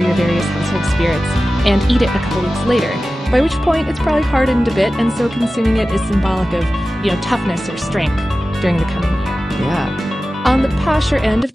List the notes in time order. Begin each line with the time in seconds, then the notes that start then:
Already playing: G2 G3 B3 D4 E4 G4
0.04 E5
0.15 G1 B3 E4 G4 D5, snare, closed hi-hat
0.28 C#5
0.39 G2 G3 B3 E4 G4 D5, snare, closed hi-hat
0.51 B4
0.64 B3 D4 E4 G4 C#5, closed hi-hat
0.76 B4
0.88 G1 G2 G3 B3 D4 G4 B4 C#5, kick, closed hi-hat
1.00 B4
1.11 B3 D4 G4, closed hi-hat
1.23 B4
1.36 B1 G3 B3 D4 G4, kick, closed hi-hat
1.48 B4
1.59 G2 B3 D4 G4 D5, kick, snare, closed hi-hat
1.71 A4
1.83 G1 B4, kick, closed hi-hat
1.95 A4
2.07 D3 G4 B4, closed hi-hat
2.19 A4 C#5
2.30 G3 B3 D4 G4 B4, snare, closed hi-hat
2.43 E5
2.54 B3 D4 G4 D5, closed hi-hat
2.67 C#5
2.78 B2 G3 B3 D4 G4 D5, snare, closed hi-hat
2.92 B4
3.02 C#3 B3 D4 G4 C#5, snare, closed hi-hat
3.16 B4
3.26 D2 D3 G4 A4, kick, closed hi-hat
3.38 A4 E5
3.50 D2 C#5, kick, closed hi-hat
3.64 D5
3.74 F#4 C#5, closed hi-hat
3.88 A4
3.97 D2 A3 B4, kick, closed hi-hat
4.13 C#5
4.22 D2 B4 D5, kick, closed hi-hat
4.36 C#5
4.45 C#4 B4, closed hi-hat
4.59 A4
4.70 A2 C#5, snare, closed hi-hat
4.83 B4
4.93 A4 C#5, closed hi-hat
5.07 B4
5.16 C#3 A4, snare, closed hi-hat
5.31 C#5
5.40 B2 E5, closed hi-hat
5.54 C#5
5.64 A1 A2 G4 A4, kick, closed hi-hat
5.78 E5
5.89 A1 C#5, kick, closed hi-hat
6.02 D5
6.12 A1 D4 C#5, kick, closed hi-hat
6.26 A4
6.37 A1 A3 B4, kick, closed hi-hat
6.51 C#5
6.61 A1 G4 D5, kick, closed hi-hat
6.74 C#5
6.86 B3 B4, snare, closed hi-hat
6.98 A4
7.09 E3 C#5, snare, closed hi-hat
7.22 B4
7.34 A4 C#5, closed hi-hat
7.45 B4
7.57 A2 A4, snare, closed hi-hat
7.70 C#5
7.81 F#1 D5, closed hi-hat
7.94 B4
8.05 G1 G2 A4, kick, closed hi-hat
8.18 E5
8.30 G1 C#5, kick, closed hi-hat
8.41 D5
8.53 F#4 C#5, closed hi-hat
8.65 A4
8.78 G1 G3 B4, kick, closed hi-hat
8.90 C#5
9.02 G1 A4 D5, kick, closed hi-hat
9.14 C#5
9.26 B3 B4, closed hi-hat
9.38 A4
9.50 D3 C#5, snare, closed hi-hat
9.62 B4
9.74 A4 C#5, closed hi-hat
9.87 B4
9.98 G2 A4, snare, closed hi-hat
10.11 C#5
10.22 D5, closed hi-hat
10.34 B4
10.45 D2 G2 A4, kick, closed hi-hat
10.58 E5
10.71 G1 C#5, kick, closed hi-hat
10.83 D5
10.94 G1 F#4 C#5, kick, closed hi-hat
11.07 A4
11.17 G1 G3 B4, kick, closed hi-hat
11.31 C#5